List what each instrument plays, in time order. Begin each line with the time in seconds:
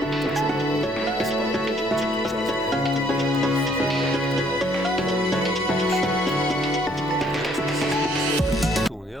Already playing: string section D4 A4 E5, violin section B4 B5
0.02 upright piano D3 E4 F#4 A4 E5
0.12 open hi-hat
0.26 upright piano D3 E4 F#4 A4 E5, snare
0.36 synth pluck A5, shaker
0.49 upright piano D3 E4 F#4 A4 F#5
0.60 shaker
0.83 upright piano A3 E4 F#4 A4 C#5, violin section B4 B5, synth pluck C#5, shaker
0.96 snare
1.07 synth pluck F#5, shaker
1.20 upright piano A3 E4 F#4 A4 C#5, closed hi-hat
1.30 shaker
1.54 upright piano A3 E4 F#4 A4 C#5, shaker
1.67 string section B5, closed hi-hat
1.78 shaker
1.91 upright piano A3 E4 F#4 A4 E5
2.01 shaker
2.25 upright piano A3 E4 F#4 A4 B4, synth pluck E5, shaker
2.49 upright piano E4 F#4 A4 C#5, shaker
2.72 upright piano C#3 F4 G#4 B4 C#5, string section C#4, synth pluck F5, shaker
2.85 string section G#4, synth pluck F5, closed hi-hat
2.96 string section D#5, shaker
3.09 upright piano C#3 F4 G#4 B4 C#5
3.19 shaker
3.43 upright piano C#3 F4 G#4 B4 C#5, shaker
3.67 shaker
3.80 upright piano C#3 F4 G#4 B4 D#5
3.90 open hi-hat
4.04 snare
4.14 upright piano C#3 F4 G#4 B4 C#5, shaker
4.38 upright piano F4 G#4 B4 C#5, shaker
4.61 upright piano F#3 E4 F#4 A4 C#5, string section F#4, synth pluck C#5, shaker
4.74 snare
4.85 synth pluck F#5, shaker
4.98 upright piano F#3 E4 F#4 A4 C#5, closed hi-hat
5.08 shaker
5.13 string section C#6
5.32 upright piano F#3 E4 F#4 A4 C#5, shaker
5.45 string section F#5, closed hi-hat
5.56 shaker
5.69 upright piano F#3 E4 F#4 A4 E5
5.79 shaker
5.92 synth pluck F#5
6.03 upright piano F#3 E4 F#4 A4 B4, shaker
6.27 upright piano D3 E4 F#4 A4 C#5, shaker
6.50 upright piano D3 E4 F#4 A4 D5, string section D4, shaker
6.64 closed hi-hat
6.74 shaker
6.87 upright piano D3 E4 F#4 A4 D5, synth pluck A5
6.97 shaker
7.02 string section A4
7.11 synth pluck A5
7.21 upright piano D3 E4 F#4 A4 D5, snare, shaker
7.34 string section E5, snare, shaker
7.45 snare, reverse cymbal, shaker
7.58 upright piano D3 E4 F#4 A4 E5
7.68 snare, shaker
7.81 upright piano D3 E4 F#4 A4 E5, snare, shaker
7.92 synth pluck A5, snare, shaker
8.05 upright piano D3 E4 F#4 A4 F#5
8.15 snare, shaker
8.39 upright piano A3 E4 F#4 A4 C#5, violin section B4 B5, synth pluck C#5, kick, closed hi-hat, crash, tambourine, impact, shaker
8.52 snare, tambourine, high conga
8.63 fm bass A1, synth pluck F#5, open hi-hat, shaker
8.76 upright piano A3 E4 F#4 A4 C#5, closed hi-hat, tambourine